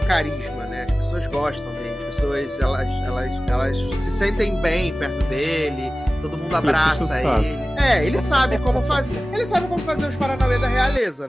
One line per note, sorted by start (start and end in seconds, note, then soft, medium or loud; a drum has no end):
0.00 0.84 G1 medium
0.00 2.58 G3 medium
0.00 0.48 D5 loud
0.00 kick medium
0.00 closed hi-hat medium
0.25 0.66 E4 soft
0.45 0.88 B4 soft
0.45 0.91 F#5 medium
0.45 closed hi-hat soft
0.67 1.10 E4 soft
0.88 1.29 G1 medium
0.88 1.76 B4 soft
0.88 1.32 E5 medium
0.88 kick medium
0.88 closed hi-hat soft
1.11 1.53 E4 soft
1.32 2.14 E1 medium
1.32 2.58 D4 medium
1.32 2.65 D5 medium
1.32 cross-stick medium
1.32 closed hi-hat medium
1.55 1.96 E4 soft
1.75 2.19 B4 soft
1.75 closed hi-hat soft
1.98 2.41 E4 soft
2.18 2.59 E1 medium
2.18 2.61 B4 soft
2.18 kick medium
2.18 closed hi-hat soft
2.43 2.62 E4 soft
2.62 3.44 F#1 medium
2.62 3.05 F#3 medium
2.62 3.50 F#5 medium
2.62 kick medium
2.62 closed hi-hat medium
2.85 3.26 C#4 soft
3.04 3.48 F#3 medium
3.04 closed hi-hat soft
3.27 4.96 C#4 soft
3.48 3.88 F#1 medium
3.48 3.90 F#3 soft
3.48 3.93 B4 medium
3.48 kick medium
3.48 closed hi-hat soft
3.70 5.17 C#3 soft
3.91 4.79 E1 medium
3.91 4.33 F#3 medium
3.91 4.39 A4 medium
3.91 cross-stick loud
3.91 closed hi-hat medium
4.14 5.18 A3 soft
4.33 4.77 F#3 medium
4.33 4.81 E5 medium
4.33 closed hi-hat soft
4.78 5.18 C#2 medium
4.78 5.20 F#3 soft
4.78 5.67 D5 medium
4.78 closed hi-hat soft
4.99 5.20 C#4 soft
5.20 6.03 D2 medium
5.20 6.06 D3 medium
5.20 7.76 D3 medium
5.20 6.06 A3 medium
5.20 6.07 D4 medium
5.20 6.08 F#4 medium
5.20 kick medium
5.20 closed hi-hat medium
5.42 5.84 D4 soft
5.63 6.06 F#4 medium
5.63 6.11 F#5 medium
5.63 closed hi-hat soft
5.85 6.28 D4 medium
6.06 6.48 D2 medium
6.06 6.50 D3 soft
6.06 6.49 A3 medium
6.06 6.49 D4 medium
6.06 6.93 F#4 soft
6.06 6.48 F#4 medium
6.06 6.98 D5 medium
6.06 kick medium
6.06 closed hi-hat soft
6.29 6.71 D4 soft
6.50 7.33 B1 medium
6.50 7.80 D3 soft
6.50 7.37 A3 medium
6.50 7.77 A3 medium
6.50 7.37 D4 medium
6.50 7.36 F#4 medium
6.50 cross-stick medium
6.50 closed hi-hat medium
6.73 7.15 D4 soft
6.92 7.37 F#4 medium
6.92 7.40 F#5 medium
6.92 closed hi-hat soft
7.16 7.59 D4 soft
7.36 7.78 A1 medium
7.36 7.80 A3 soft
7.36 7.80 D4 soft
7.36 7.80 F#4 soft
7.36 7.81 E5 medium
7.36 kick medium
7.36 closed hi-hat soft
7.61 7.81 D4 soft
7.80 8.63 B1 medium
7.80 8.67 B2 medium
7.80 10.37 B2 medium
7.80 8.65 F#3 medium
7.80 8.66 A3 medium
7.80 8.67 D4 medium
7.80 8.67 F#4 medium
7.80 9.50 D5 medium
7.80 kick loud
7.80 closed hi-hat medium
8.04 8.45 D4 soft
8.23 8.66 F#4 medium
8.23 closed hi-hat soft
8.46 8.88 D4 medium
8.66 9.08 B1 medium
8.66 9.10 F#3 soft
8.66 9.09 A3 soft
8.66 9.09 D4 medium
8.66 9.09 F#4 medium
8.66 kick medium
8.66 closed hi-hat soft
8.89 9.32 D4 soft
9.10 9.92 A1 medium
9.10 9.97 B2 medium
9.10 10.36 F#3 medium
9.10 9.97 F#3 medium
9.10 9.97 A3 medium
9.10 9.96 D4 medium
9.10 9.95 F#4 medium
9.10 snare soft
9.33 9.74 D4 medium
9.54 9.96 F#4 medium
9.54 snare medium
9.76 10.18 D4 medium
9.76 snare medium
9.96 10.37 F#1 medium
9.96 10.40 A3 soft
9.96 10.39 D4 soft
9.96 10.40 F#4 medium
9.96 10.39 F#4 medium
9.96 snare medium
10.20 10.40 D4 soft
10.20 snare medium
10.40 10.97 G1 loud
10.40 10.61 G2 medium
10.40 10.61 D3 medium
10.40 10.62 G3 medium
10.40 10.97 G3 medium
10.40 10.62 B3 medium
10.40 10.62 D4 medium
10.40 10.61 G4 medium
10.40 10.97 G5 loud
10.40 10.86 D6 medium
10.40 kick loud
10.40 crash loud
10.62 10.97 G3 soft
10.62 10.97 B3 soft
10.62 10.97 D4 soft
10.62 10.97 G4 medium
10.83 10.97 D4 medium
10.83 10.97 E6 loud
10.83 ride medium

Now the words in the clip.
carisma, né? As pessoas gostam dele. As pessoas, elas, elas, elas se sentem bem perto dele. Todo mundo abraça ele. É, ele sabe como fazer. Ele sabe como fazer os Paranauê da realeza,